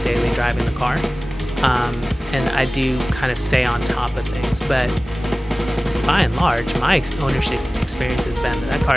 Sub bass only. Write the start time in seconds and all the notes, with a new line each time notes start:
Already playing: G#1
0.24 G#1
0.50 A#1
0.67 F1
2.11 F1
3.10 F1
3.36 G#1
3.54 G#1
4.97 G#1
5.96 G#1
6.22 A#1
6.40 F1
7.83 F1
8.81 F1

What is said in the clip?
daily driving the car, um, and I do kind of stay on top of things. But by and large, my ex- ownership experience has been that that car